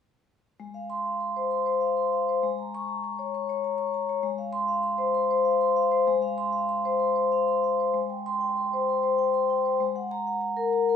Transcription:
0.60 2.40 G#3 soft
0.74 0.99 F5 soft
0.90 1.15 C6 soft
1.06 1.30 F5 soft
1.21 1.46 C6 soft
1.36 1.61 C5 soft
1.51 1.76 C6 soft
1.66 1.91 C5 soft
1.81 2.06 F5 soft
1.97 2.22 C6 soft
2.13 2.37 F5 soft
2.29 2.44 C5 soft
2.43 4.20 G#3 soft
2.58 2.83 A#5 soft
2.75 2.98 C#6 medium
2.88 3.13 A#5 soft
3.04 3.28 C#6 soft
3.19 3.43 C#5 soft
3.35 3.58 C#6 soft
3.49 3.73 C#5 soft
3.64 3.88 A#5 soft
3.78 4.03 C#6 soft
3.94 4.18 A#5 soft
4.09 4.24 C#5 soft
4.23 6.01 G#3 soft
4.38 4.63 F5 soft
4.53 4.78 C6 medium
4.68 4.93 F5 soft
4.83 5.08 C6 soft
4.98 5.23 C5 soft
5.14 5.39 C6 soft
5.31 5.54 C5 soft
5.45 5.69 F5 soft
5.61 5.85 C6 soft
5.76 6.00 F5 soft
5.91 6.16 C5 soft
6.08 7.91 G#3 medium
6.22 6.46 F5 soft
6.38 6.62 C6 soft
6.53 6.77 F5 soft
6.69 6.93 C6 soft
6.85 7.09 C5 soft
7.00 7.24 C6 soft
7.16 7.40 C5 soft
7.32 7.57 F5 soft
7.48 7.73 C6 soft
7.64 7.89 F5 soft
7.80 7.95 C5 soft
7.94 9.76 G#3 soft
8.10 8.35 G5 soft
8.26 8.51 C6 medium
8.41 8.66 G5 soft
8.57 8.82 C6 soft
8.73 8.97 C5 soft
8.89 9.13 C6 soft
9.03 9.28 C5 soft
9.19 9.43 G5 soft
9.34 9.59 C6 soft
9.50 9.74 G5 soft
9.65 9.80 C5 soft
9.80 10.96 G#3 soft
9.96 10.20 F#5 soft
10.11 10.36 A#5 medium
10.27 10.52 F#5 soft
10.41 10.66 A#5 soft
10.57 10.82 A#4 soft
10.73 10.96 A#5 soft
10.89 10.96 A#4 soft

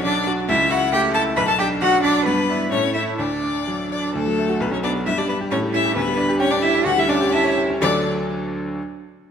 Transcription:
0.00 0.47 B1 loud
0.00 0.18 F#4 medium
0.00 0.26 D5 loud
0.05 0.40 F#3 medium
0.05 0.27 D4 loud
0.27 0.49 F#4 medium
0.48 1.34 C#2 loud
0.48 0.69 E4 loud
0.48 0.72 E5 loud
0.70 1.06 E4 medium
0.70 0.78 F#4 loud
0.70 0.92 F#5 loud
0.92 1.28 A3 medium
0.92 1.13 G4 loud
0.92 1.01 G5 loud
1.14 1.37 E4 medium
1.14 1.22 A4 loud
1.14 1.22 A5 loud
1.36 2.24 B1 loud
1.36 1.41 B4 loud
1.36 1.48 B5 loud
1.48 1.52 A4 loud
1.48 1.59 A5 loud
1.59 1.95 D4 medium
1.59 1.67 G4 loud
1.59 1.67 G5 loud
1.81 2.18 F#3 loud
1.81 2.03 F#4 loud
1.81 2.02 F#5 loud
2.03 2.27 D4 loud
2.03 2.27 D4 medium
2.03 2.24 D5 loud
2.25 2.71 G2 loud
2.25 2.73 B3 loud
2.25 2.70 B4 loud
2.49 2.70 D4 medium
2.49 2.70 E4 medium
2.71 3.18 A2 loud
2.71 2.94 C#4 loud
2.71 2.93 C#5 loud
2.94 3.17 A3 medium
2.94 3.17 E4 loud
2.94 3.17 E4 medium
2.94 3.02 E5 loud
3.18 4.12 D2 medium
3.18 3.90 D4 medium
3.18 3.90 D5 loud
3.44 3.83 D4 medium
3.67 4.06 F#3 medium
3.91 4.15 D4 medium
3.91 4.14 D5 loud
4.14 4.59 D2 medium
4.14 4.62 A3 medium
4.14 4.62 A4 loud
4.26 4.45 F#3 medium
4.38 4.57 A3 medium
4.49 4.61 F#4 medium
4.60 5.05 B1 loud
4.60 4.73 B3 loud
4.60 4.72 B4 medium
4.71 4.90 F#3 medium
4.71 4.82 C#4 medium
4.71 4.77 C#5 loud
4.83 5.02 B3 medium
4.83 4.91 D4 loud
4.83 4.91 D5 loud
4.95 5.07 F#4 medium
5.05 5.50 G2 medium
5.05 5.16 E4 medium
5.05 5.19 E5 loud
5.16 5.36 G3 medium
5.16 5.27 D4 loud
5.16 5.28 D5 loud
5.27 5.35 B3 medium
5.27 5.47 D4 medium
5.27 5.37 B4 loud
5.41 5.52 G4 medium
5.51 5.95 A2 loud
5.51 5.59 C#4 loud
5.51 5.59 C#5 loud
5.63 5.81 G3 medium
5.73 5.92 C#4 medium
5.73 5.97 E4 loud
5.73 5.95 E5 loud
5.85 5.96 G4 medium
5.95 6.83 D2 medium
5.95 6.39 B3 loud
5.95 6.40 B4 loud
6.07 6.25 G3 medium
6.17 6.36 D4 medium
6.29 6.47 G4 medium
6.40 6.44 C#4 loud
6.40 6.53 C#5 loud
6.40 6.58 G5 loud
6.51 6.55 D4 loud
6.51 6.64 D5 loud
6.51 6.70 D5 medium
6.62 6.87 E4 loud
6.62 6.81 G4 medium
6.62 6.85 E5 loud
6.74 6.86 D4 medium
6.85 7.79 D2 loud
6.85 6.96 F#4 loud
6.85 7.00 F#5 loud
6.97 7.16 G3 medium
6.97 7.08 E4 loud
6.97 7.11 E5 loud
7.09 7.28 C#4 medium
7.09 7.17 D4 loud
7.09 7.35 D5 loud
7.21 7.40 G4 loud
7.32 7.57 E4 loud
7.32 7.58 E5 loud
7.32 7.52 A5 medium
7.44 7.65 C#5 medium
7.57 7.77 G4 medium
7.70 7.82 C#4 medium
7.81 8.08 D2 loud
7.81 8.09 D3 medium
7.81 8.08 F#3 medium
7.81 8.08 D4 loud
7.81 8.09 D4 medium
7.81 8.08 A4 medium
7.81 8.08 D5 loud
7.81 8.09 D5 medium

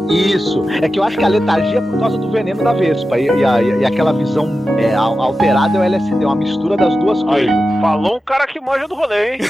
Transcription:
0.00 1.19 G#2 soft
0.00 0.42 D#3 soft
0.00 0.42 A#3 soft
0.00 0.42 F#4 soft
0.00 1.18 A#4 medium
0.09 1.18 G#4 soft
0.46 1.15 D#3 soft
0.46 1.15 A#3 soft
0.46 1.15 F#4 soft
1.18 1.91 G#2 soft
1.18 1.56 A#4 medium
1.56 2.61 D#5 medium
1.92 2.58 C#3 soft
1.92 2.58 A#3 soft
1.92 2.58 F#4 soft
2.60 3.26 C#3 soft
2.60 3.26 A#3 soft
2.60 3.26 F#4 soft
2.60 3.30 C#5 medium
3.29 3.97 G#2 soft
3.29 4.68 B4 medium
3.98 4.64 C#3 soft
3.98 4.64 B3 soft
3.98 4.64 D#4 soft
4.67 5.37 C#3 soft
4.67 5.37 B3 soft
4.67 5.37 D#4 soft
4.67 5.41 C#5 medium
5.40 6.09 G#2 soft
5.40 6.80 G#5 medium
6.11 6.76 D#3 soft
6.11 6.77 B3 soft
6.11 6.77 D#4 soft
6.78 7.45 D#3 soft
6.78 7.46 B3 soft
6.78 7.46 D#4 soft
6.78 7.47 F#5 medium
7.48 8.09 G#2 soft
7.48 8.09 F#5 medium

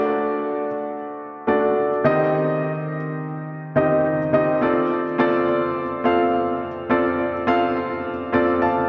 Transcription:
0.00 0.67 A3 medium
0.00 0.67 D4 medium
0.00 0.68 F#4 medium
0.00 0.68 D5 medium
1.47 1.89 A3 medium
1.47 1.90 D4 medium
1.47 1.90 F#4 medium
1.47 1.90 D5 medium
2.04 2.96 D#3 medium
2.04 2.96 C4 medium
2.04 2.96 D#4 medium
2.04 2.96 G4 medium
2.04 2.96 D#5 medium
3.76 4.18 D#3 medium
3.76 4.18 C4 medium
3.76 4.18 D#4 medium
3.76 4.18 G4 medium
3.76 4.18 D#5 medium
4.33 4.54 D#3 medium
4.33 4.54 C4 medium
4.33 4.54 D#4 medium
4.33 4.54 G4 medium
4.33 4.55 D#5 medium
4.61 5.04 C4 medium
4.61 5.04 F4 medium
4.61 5.04 A4 medium
4.61 5.04 D5 medium
5.18 5.82 C4 medium
5.18 5.82 F4 medium
5.18 5.82 A4 medium
5.18 5.82 D5 medium
6.04 6.67 C4 medium
6.04 6.68 F4 medium
6.04 6.68 A4 medium
6.04 6.68 F5 medium
6.90 7.32 C4 medium
6.90 7.32 F4 medium
6.90 7.32 A4 medium
6.90 7.33 D5 medium
7.47 8.10 C4 medium
7.47 8.10 F4 medium
7.47 8.11 A4 medium
7.47 8.11 F5 medium
8.33 8.89 C4 medium
8.33 8.89 F4 medium
8.33 8.89 A4 medium
8.33 8.89 D5 medium
8.62 8.89 F5 medium
8.62 8.89 A5 medium

